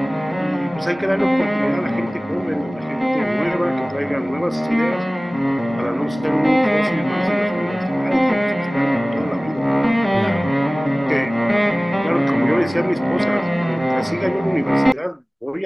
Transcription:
0.00 0.12 C#3 soft
0.10 0.32 D#3 soft
0.32 0.55 F#3 soft
0.53 0.76 F3 soft
0.76 0.98 D#3 soft
0.97 1.19 F#2 soft
1.19 1.42 C4 soft
1.40 1.63 G#3 soft
1.62 1.85 C#3 soft
1.84 2.07 A#2 soft
2.06 2.30 G#2 soft
2.30 2.53 F#2 soft
2.53 2.76 F2 soft
2.76 2.99 D#2 medium
3.00 3.22 C4 soft
3.22 3.43 G#3 soft
3.45 3.65 D#3 soft
3.63 3.85 C3 soft
3.85 4.07 G#2 soft
4.06 4.28 F#2 soft
4.27 4.49 F2 soft
4.48 4.70 D#2 medium
4.70 4.92 A#3 medium
4.92 5.14 F#3 soft
5.15 5.36 F3 soft
5.35 5.56 C#3 soft
5.58 5.79 A#2 soft
5.80 6.01 F#2 soft
6.00 6.22 D#2 soft
6.21 6.42 C#2 medium
6.44 6.65 C4 medium
6.66 6.86 G#3 medium
6.87 7.07 F3 soft
7.06 7.27 F#3 medium
7.27 7.48 G#3 soft
7.49 7.69 F3 soft
7.69 7.90 F#3 soft
7.90 8.10 C#2 soft
8.11 8.32 C4 medium
8.31 8.53 G#3 soft
8.52 8.74 F3 soft
8.74 8.95 C#3 medium
8.95 9.17 A#2 soft
9.16 9.38 F#2 soft
9.38 9.61 D#2 soft
9.59 9.82 C#2 medium
9.83 10.05 A#3 medium
10.05 10.26 G3 medium
10.27 10.47 F3 medium
10.46 10.67 C#3 medium
10.66 10.88 D#3 medium
10.86 11.08 C#3 medium
11.06 11.28 C3 soft
11.27 11.49 A#2 medium
11.49 11.71 G#3 medium
11.70 11.92 F3 medium
11.92 12.13 G3 soft
12.12 12.33 C#3 medium
12.34 12.55 A#2 medium
12.54 12.76 G2 medium
12.76 12.97 D#2 soft
12.98 13.18 C2 medium
13.19 13.40 G#3 medium
13.41 13.61 F3 medium
13.62 13.82 E3 medium
13.80 14.01 C3 medium
14.02 14.23 G#2 soft
14.23 14.43 F2 soft
14.44 14.64 E2 soft
14.63 14.84 C#2 medium
14.85 14.92 C4 medium

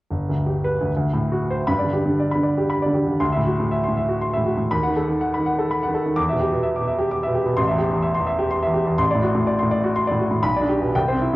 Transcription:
0.11 0.86 G1 soft
0.30 0.57 D2 soft
0.46 0.74 G4 soft
0.64 0.89 B4 soft
0.81 0.89 D2 soft
0.97 1.65 D2 soft
1.13 1.43 A2 soft
1.32 1.61 F#4 soft
1.50 1.68 C5 soft
1.67 3.16 G2 soft
1.67 1.88 B5 medium
1.79 2.00 D5 soft
1.84 2.04 D3 soft
1.93 2.14 G4 soft
2.06 2.26 D3 soft
2.19 2.40 D5 soft
2.31 2.52 B5 soft
2.35 2.63 D3 soft
2.43 2.64 D5 soft
2.58 2.78 G4 soft
2.70 2.90 B5 soft
2.82 3.02 D5 soft
2.86 3.05 D3 soft
2.94 3.15 G4 soft
3.06 3.19 D3 soft
3.20 4.68 D2 soft
3.20 3.40 C6 medium
3.32 3.53 E5 soft
3.37 3.58 A2 soft
3.46 3.66 F#4 soft
3.60 3.79 A2 soft
3.71 3.91 E5 soft
3.83 4.04 C6 soft
3.88 4.15 A2 soft
3.97 4.17 E5 soft
4.08 4.29 F#4 soft
4.21 4.42 C6 soft
4.33 4.56 A2 soft
4.33 4.54 E5 soft
4.46 4.67 F#4 soft
4.57 4.71 A2 soft
4.71 6.14 D#2 soft
4.71 4.91 B5 medium
4.83 5.04 F#5 soft
4.87 5.07 D#3 soft
4.96 5.16 A4 soft
5.09 5.29 D#3 soft
5.21 5.41 F#5 soft
5.34 5.64 D#3 soft
5.34 5.54 B5 soft
5.46 5.66 F#5 soft
5.59 5.78 A4 soft
5.71 5.90 B5 soft
5.83 6.02 F#5 soft
5.87 6.04 D#3 soft
5.94 6.13 A4 soft
6.05 6.18 D#3 soft
6.16 7.53 E2 medium
6.16 6.36 D6 medium
6.29 6.50 B2 soft
6.29 6.48 E5 soft
6.40 6.60 G4 soft
6.52 6.72 B2 soft
6.63 6.83 E5 soft
6.76 6.95 D6 soft
6.81 7.06 B2 soft
6.87 7.07 E5 soft
6.98 7.18 G4 soft
7.11 7.30 D6 soft
7.23 7.44 B2 soft
7.23 7.42 E5 soft
7.35 7.53 G4 soft
7.46 7.58 B2 soft
7.57 8.95 A1 medium
7.57 7.76 C6 medium
7.68 7.91 E2 soft
7.68 7.87 E5 soft
7.78 7.99 G4 soft
7.92 8.12 E2 soft
8.02 8.23 E5 soft
8.15 8.35 C6 soft
8.20 8.45 E2 soft
8.27 8.47 E5 soft
8.39 8.58 G4 medium
8.51 8.70 C6 medium
8.63 8.85 E2 soft
8.63 8.83 E5 medium
8.74 8.94 G4 soft
8.87 8.99 E2 soft
8.98 10.39 A1 medium
8.98 9.18 C6 medium
9.11 9.31 D5 soft
9.15 9.34 A2 soft
9.22 9.42 F#4 soft
9.35 9.55 A2 soft
9.47 9.67 D5 soft
9.59 9.89 A2 soft
9.59 9.79 C6 soft
9.71 9.91 D5 soft
9.84 10.03 F#4 soft
9.96 10.15 C6 medium
10.07 10.27 D5 soft
10.11 10.29 A2 soft
10.19 10.39 F#4 soft
10.31 10.43 A2 soft
10.43 10.92 B1 medium
10.43 10.63 B5 medium
10.56 10.76 D5 soft
10.61 10.88 D4 soft
10.69 10.89 G4 soft
10.81 10.94 B2 soft
10.95 11.35 C2 soft
10.95 11.15 G5 medium
11.08 11.28 C5 soft
11.12 11.35 C4 soft
11.21 11.35 E4 soft

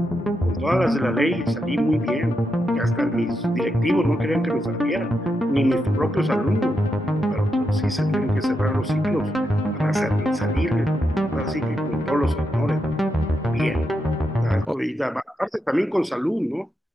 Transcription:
0.11 0.20 F2 medium
0.26 0.35 G#3 medium
0.41 0.50 F2 medium
0.56 0.62 F2 medium
0.72 0.85 C3 medium
0.86 0.96 A#3 medium
1.02 1.11 A#2 medium
1.17 1.26 D4 medium
1.32 1.41 A#2 medium
1.47 1.53 A#2 medium
1.62 1.76 F3 medium
1.78 1.87 A#3 medium
1.93 2.02 A#2 medium
2.08 2.17 D4 medium
2.23 2.32 A#2 medium
2.38 2.44 A#2 medium
2.53 2.67 F3 medium
2.68 2.78 A#3 medium
2.83 2.93 A#2 medium
2.99 3.08 D4 medium
3.14 3.23 A#2 medium
3.29 3.35 A#2 medium
3.44 3.58 F3 medium
3.59 3.69 A#3 medium
3.74 3.84 A#2 medium
3.90 3.99 D4 medium
4.05 4.14 A#2 medium
4.20 4.25 A#2 medium
4.35 4.49 F3 medium
4.50 4.59 A#3 medium
4.65 4.74 A#2 medium
4.80 4.90 D4 medium
4.96 5.05 A#2 medium
5.11 5.16 A#2 medium
5.26 5.40 F3 medium
5.41 5.50 A#3 medium
5.56 5.65 A#2 medium
5.71 5.81 C4 medium
5.87 5.96 G#2 medium
6.02 6.07 G#2 medium
6.17 6.31 D#3 medium
6.32 6.41 G#3 medium
6.47 6.56 G#2 medium
6.62 6.72 C4 medium
6.77 6.87 G#2 medium
6.93 6.98 G#2 medium
7.08 7.22 D#3 medium
7.23 7.32 G#3 medium
7.38 7.47 G#2 medium
7.53 7.62 C4 medium
7.68 7.78 G#2 medium
7.83 7.89 G#2 medium
7.98 8.12 D#3 medium
8.14 8.23 G#3 medium
8.29 8.38 G#2 medium
8.44 8.53 C4 medium
8.59 8.69 G#2 medium
8.74 8.80 G#2 medium
8.89 9.03 D#3 medium
9.04 9.14 G#3 medium
9.20 9.29 G#2 medium
9.35 9.44 C4 medium
9.50 9.59 G#2 medium
9.65 9.71 G#2 medium
9.80 9.94 D#3 medium
9.95 10.05 G#3 medium
10.11 10.20 G#2 medium
10.26 10.35 C4 medium
10.41 10.50 G#2 medium
10.56 10.62 D#2 medium
10.71 10.85 A#2 medium
10.86 10.96 D#3 medium
11.01 11.11 D#2 medium
11.17 11.26 G3 medium
11.32 11.41 D#2 medium
11.47 11.53 D#2 medium
11.62 11.76 A#2 medium
11.77 11.87 D#3 medium
11.93 12.02 D#2 medium
12.08 12.17 G3 medium
12.23 12.32 D#2 medium
12.38 12.44 D#2 medium
12.53 12.67 A#2 medium
12.69 12.78 D#3 medium
12.84 12.93 D#2 medium
12.99 13.08 G3 medium
13.14 13.23 D#2 medium
13.29 13.35 D#2 medium
13.44 13.58 A#2 medium
13.59 13.69 D#3 medium
13.75 13.84 D#2 medium
13.90 13.99 G3 medium
14.05 14.14 D#2 medium
14.20 14.26 D#2 medium
14.35 14.49 A#2 medium
14.50 14.60 G2 loud

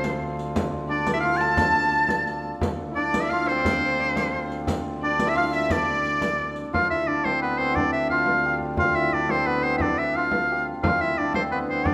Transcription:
0.00 2.62 D2 medium
0.00 3.35 C4 medium
0.00 0.89 D4 medium
0.00 1.23 F4 medium
0.00 0.33 C5 medium
0.00 0.37 C5 medium
0.00 riq medium
0.04 frame drum medium
0.21 frame drum soft
0.39 riq soft
0.56 riq medium
0.56 frame drum medium
0.89 2.96 D4 medium
0.89 1.24 D5 medium
0.89 1.13 D5 medium
1.06 riq medium
1.06 frame drum medium
1.14 1.30 E4 medium
1.14 1.18 E5 medium
1.20 2.97 F4 medium
1.20 1.39 F5 medium
1.20 1.43 F5 medium
1.20 frame drum soft
1.37 2.43 A5 loud
1.37 riq soft
1.41 4.34 A4 medium
1.41 2.45 A5 medium
1.57 riq medium
1.57 frame drum medium
1.75 frame drum soft
1.93 frame drum soft
2.09 riq soft
2.09 frame drum medium
2.27 riq soft
2.27 frame drum soft
2.61 6.71 D2 medium
2.61 riq medium
2.61 frame drum medium
2.91 3.22 E4 medium
2.96 5.03 D4 medium
2.96 3.32 D5 medium
2.96 3.23 D5 medium
3.14 riq medium
3.14 frame drum medium
3.22 3.38 E4 medium
3.22 3.31 E5 medium
3.29 5.33 F4 medium
3.29 3.50 F5 loud
3.29 3.48 F5 medium
3.29 frame drum soft
3.48 7.26 C4 medium
3.48 4.51 C5 loud
3.48 3.58 C5 medium
3.48 riq soft
3.57 3.64 D5 medium
3.63 3.72 C5 medium
3.63 riq medium
3.63 frame drum medium
3.71 3.80 D5 medium
3.78 3.87 C5 medium
3.85 3.93 D5 medium
3.92 4.01 C5 medium
4.00 4.09 D5 medium
4.07 4.17 C5 medium
4.16 4.26 D5 medium
4.16 riq soft
4.16 frame drum medium
4.24 4.52 C5 medium
4.34 frame drum soft
4.52 riq soft
4.67 riq medium
4.67 frame drum medium
5.03 5.68 D4 medium
5.03 5.28 D5 medium
5.03 5.31 D5 medium
5.19 riq medium
5.19 frame drum medium
5.27 5.41 E4 medium
5.27 5.38 E5 medium
5.27 5.37 E5 medium
5.35 5.57 F4 medium
5.35 5.54 F5 medium
5.35 5.45 F5 loud
5.35 frame drum soft
5.51 6.79 E4 medium
5.51 5.71 E5 medium
5.51 riq soft
5.56 5.73 E5 loud
5.68 7.07 D4 medium
5.68 6.53 D5 medium
5.68 6.57 D5 loud
5.68 riq medium
5.68 frame drum medium
6.05 riq soft
6.22 riq soft
6.22 frame drum medium
6.40 frame drum soft
6.56 riq soft
6.71 10.83 D2 medium
6.71 6.98 F4 medium
6.71 6.90 F5 loud
6.71 frame drum medium
6.90 7.72 E4 medium
6.90 7.09 E5 medium
6.90 frame drum soft
7.08 7.77 D4 medium
7.08 7.26 D5 medium
7.08 frame drum soft
7.25 7.48 C4 medium
7.25 7.41 C5 medium
7.25 frame drum medium
7.42 7.66 B3 medium
7.42 7.60 B4 medium
7.42 frame drum soft
7.58 9.30 C4 medium
7.58 7.77 C5 medium
7.58 frame drum soft
7.72 8.17 E4 medium
7.72 7.92 D5 medium
7.76 9.14 D4 medium
7.76 frame drum medium
7.93 8.09 E5 medium
7.93 frame drum soft
8.09 8.77 F4 medium
8.09 8.58 F5 medium
8.09 frame drum soft
8.26 frame drum medium
8.43 10.51 G4 medium
8.43 frame drum soft
8.61 frame drum soft
8.77 9.02 F4 medium
8.77 8.97 F5 loud
8.77 frame drum medium
8.95 9.78 E4 medium
8.95 9.15 E5 medium
8.95 frame drum soft
9.12 9.81 D4 medium
9.12 9.32 D5 medium
9.12 frame drum soft
9.29 9.52 C4 medium
9.29 9.48 C5 medium
9.29 frame drum medium
9.46 9.70 B3 medium
9.46 9.65 B4 medium
9.46 frame drum soft
9.63 11.36 C4 medium
9.63 9.76 C5 medium
9.63 frame drum soft
9.78 9.98 E4 medium
9.78 10.00 D5 medium
9.78 9.83 E5 medium
9.78 frame drum medium
9.82 11.18 D4 medium
9.98 10.23 E4 medium
9.98 10.17 E5 medium
10.16 10.85 F4 medium
10.16 10.67 F5 medium
10.32 frame drum medium
10.52 11.94 G4 medium
10.83 11.94 D2 medium
10.83 11.09 F4 medium
10.83 11.03 F5 medium
10.83 frame drum medium
11.01 11.94 E4 medium
11.01 11.19 E5 medium
11.01 frame drum soft
11.18 11.86 D4 medium
11.18 11.35 D5 medium
11.18 frame drum soft
11.34 11.58 C4 medium
11.34 11.43 C5 medium
11.34 frame drum medium
11.51 11.75 B3 medium
11.51 11.59 B4 medium
11.51 frame drum soft
11.69 11.94 C4 medium
11.69 11.88 C5 medium
11.69 frame drum soft
11.85 11.94 D4 medium
11.85 11.94 D5 medium
11.85 frame drum medium

